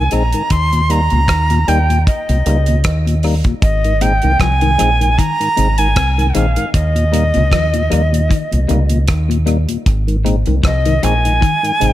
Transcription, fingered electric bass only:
0.12 0.32 A#1 medium
0.51 1.08 D#2 loud
1.12 1.28 C#2 medium
1.29 1.65 D#2 medium
1.68 2.04 D#2 medium
2.29 2.45 C2 medium
2.46 2.82 C#2 medium
2.85 3.42 D#2 loud
3.63 4.19 G#1 medium
4.24 4.40 C2 medium
4.40 4.76 C2 medium
4.81 5.16 A#1 medium
5.58 5.94 G#1 medium
5.97 6.33 C2 medium
6.36 6.56 A#1 medium
6.75 7.31 D#2 loud
7.37 7.52 C#2 medium
7.52 7.88 D#2 medium
7.92 8.28 D#2 medium
8.53 8.68 C2 medium
8.70 9.06 C#2 medium
9.09 9.65 D#2 loud
9.87 10.43 G#1 medium
10.47 10.63 C2 loud
10.64 11.00 C2 loud
11.04 11.39 A#1 medium
11.82 11.93 G#1 medium

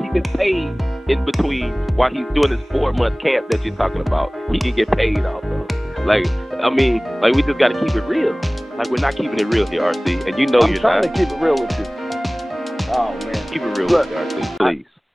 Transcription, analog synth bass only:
0.12 0.20 C2 medium
0.52 0.77 A#1 medium
1.07 1.23 C2 medium
1.49 1.56 G1 medium
1.61 1.70 F1 loud
1.76 1.83 F#1 medium
1.89 2.05 F1 loud
2.30 2.38 F1 medium
2.43 2.60 G#1 medium
2.70 2.99 G1 medium
2.98 3.14 F1 loud
3.66 3.74 G1 medium
3.79 3.88 G1 medium
3.94 4.02 F#1 medium
4.07 4.23 F1 loud
4.48 4.56 F1 loud
4.88 5.14 G1 medium
5.43 5.60 G#1 medium
5.85 5.92 F1 medium
5.97 6.06 C2 medium
6.12 6.20 B1 medium

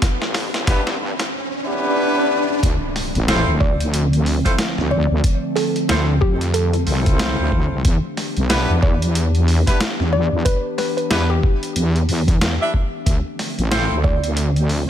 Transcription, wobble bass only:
0.22 0.65 A1 loud
0.67 1.16 G2 loud
2.63 2.79 D2 loud
3.15 3.45 A1 medium
3.47 4.42 D2 loud
4.78 5.08 D2 loud
5.11 5.22 D2 medium
5.89 6.20 D2 loud
6.22 6.85 F2 medium
6.87 7.36 C2 loud
7.39 7.69 D2 loud
7.72 7.83 C2 medium
7.85 8.01 E2 loud
8.37 8.66 B1 loud
8.70 9.64 E2 loud
10.00 10.29 E2 loud
10.32 10.44 E2 medium
11.11 11.41 E2 loud
11.76 12.07 E2 medium
12.09 12.58 E2 medium
13.06 13.23 D2 loud
13.59 13.88 A1 medium
13.91 14.86 D2 loud

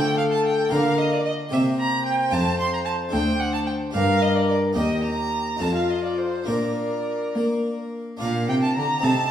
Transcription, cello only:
0.00 0.68 D3 medium
0.72 1.49 D3 medium
1.52 2.29 C3 medium
2.33 3.09 F2 medium
3.13 3.91 D2 medium
3.95 4.72 G2 medium
4.76 5.56 D#2 medium
5.61 6.43 F2 medium
6.48 7.31 A#2 medium
7.35 8.17 A#3 medium
8.21 8.50 A#2 medium
8.48 8.76 C3 medium
8.76 8.84 D3 medium
9.03 9.11 C3 medium

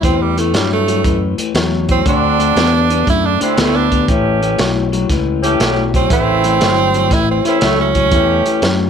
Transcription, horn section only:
2.05 2.70 C4 medium
2.05 2.70 D4 medium
2.05 2.70 F#4 medium
3.41 3.85 C4 medium
3.41 3.85 D4 medium
3.41 3.85 E4 medium
4.08 4.72 A3 medium
4.08 4.72 C#4 medium
4.08 4.72 G4 medium
5.43 5.87 A3 medium
5.43 5.87 C#4 medium
5.43 5.87 G4 medium
6.10 6.74 C#3 medium
6.10 6.74 A3 medium
6.10 6.74 E4 medium
7.44 7.88 A3 medium
7.44 7.89 C#4 medium
7.44 7.89 E4 medium
8.12 8.76 A3 medium
8.12 8.76 C#4 medium
8.12 8.76 G4 medium

